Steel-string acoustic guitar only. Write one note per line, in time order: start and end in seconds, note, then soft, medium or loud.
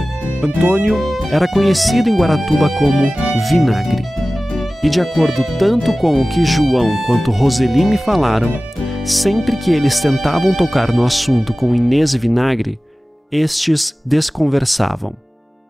0.21 0.42 E3 medium
0.21 0.42 G3 medium
0.21 0.43 C4 medium
0.21 0.42 E4 medium
0.21 0.43 A4 medium
0.54 0.66 E3 medium
0.54 0.66 G3 medium
0.54 0.66 C4 medium
0.54 0.66 E4 medium
0.54 0.66 A4 medium
0.87 1.08 D3 medium
0.87 1.08 A3 medium
0.87 1.09 C4 medium
0.87 1.08 F#4 medium
0.87 1.08 A4 medium
1.21 1.32 D3 medium
1.21 1.32 A3 medium
1.21 1.32 C4 medium
1.21 1.32 F#4 medium
1.21 1.32 A4 loud
1.54 1.74 D3 medium
1.54 1.75 A3 medium
1.54 1.75 C4 medium
1.54 1.75 F#4 medium
1.54 1.75 A4 medium
1.87 1.98 D3 medium
1.87 1.98 A3 medium
1.87 1.98 C4 medium
1.87 1.98 F#4 loud
1.87 1.98 A4 loud
2.18 2.39 D3 medium
2.18 2.39 F#3 medium
2.18 2.39 B3 medium
2.18 2.40 D4 medium
2.18 2.40 G4 medium
2.51 2.63 D3 medium
2.51 2.63 F#3 loud
2.51 2.63 B3 medium
2.51 2.63 D4 medium
2.51 2.63 G4 medium
2.85 3.05 D3 medium
2.85 3.05 F#3 medium
2.85 3.05 B3 medium
2.85 3.06 D4 medium
2.85 3.06 G4 medium
3.17 3.29 D3 medium
3.17 3.29 F#3 medium
3.17 3.29 B3 medium
3.17 3.29 D4 loud
3.17 3.29 G4 loud
3.50 3.71 B2 medium
3.50 3.71 F#3 medium
3.50 3.71 A3 medium
3.50 3.71 D4 medium
3.50 3.72 F#4 medium
3.84 3.95 B2 medium
3.84 3.95 F#3 medium
3.84 3.95 A3 medium
3.84 3.95 D4 medium
3.84 3.95 F#4 medium
4.17 4.37 B2 medium
4.17 4.37 F#3 medium
4.17 4.37 A3 medium
4.17 4.37 D4 medium
4.17 4.38 F#4 medium
4.49 4.60 B2 medium
4.49 4.60 F#3 medium
4.49 4.61 A3 medium
4.49 4.61 D4 medium
4.49 4.61 F#4 medium
4.83 5.03 E3 medium
4.83 5.03 B3 medium
4.83 5.03 D4 medium
4.83 5.03 G#4 medium
5.14 5.26 E3 medium
5.14 5.26 B3 medium
5.14 5.26 D4 medium
5.14 5.26 G#4 medium
5.47 5.68 E3 medium
5.47 5.68 B3 medium
5.47 5.69 D4 medium
5.47 5.69 G#4 medium
5.80 5.92 E3 medium
5.80 5.92 B3 medium
5.80 5.92 D4 medium
5.80 5.92 G#4 medium
6.15 6.35 E3 medium
6.15 6.35 G3 medium
6.15 6.35 C4 medium
6.15 6.35 E4 medium
6.15 6.36 A4 medium
6.46 6.57 E3 medium
6.46 6.58 G3 medium
6.46 6.58 C4 medium
6.46 6.58 E4 medium
6.46 6.58 A4 medium
6.79 7.00 E3 medium
6.79 7.00 G3 medium
6.79 7.00 C4 medium
6.79 7.00 E4 medium
6.79 7.01 A4 medium
7.12 7.24 E3 medium
7.12 7.24 G3 medium
7.12 7.24 C4 medium
7.12 7.24 E4 medium
7.12 7.24 A4 medium
7.45 7.66 D3 medium
7.45 7.66 A3 medium
7.45 7.66 C4 medium
7.45 7.66 F#4 medium
7.45 7.66 A4 medium
7.78 7.89 D3 medium
7.78 7.90 A3 medium
7.78 7.89 C4 medium
7.78 7.90 F#4 medium
7.78 7.90 A4 medium
8.11 8.32 D3 medium
8.11 8.32 A3 medium
8.11 8.32 C4 medium
8.11 8.32 F#4 medium
8.11 8.33 A4 medium
8.43 8.55 D3 medium
8.43 8.55 A3 medium
8.43 8.55 C4 medium
8.43 8.55 F#4 medium
8.43 8.56 A4 medium
8.75 12.54 G2 medium
8.75 12.55 D3 medium
8.75 12.56 B3 medium
8.75 12.57 D4 medium
8.75 12.57 G4 medium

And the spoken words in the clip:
Antônio era conhecido em Guaratuba como Vinagre. E de acordo tanto com o que João quanto Roseli me falaram, sempre que eles tentavam tocar no assunto com Inês e Vinagre, estes desconversavam.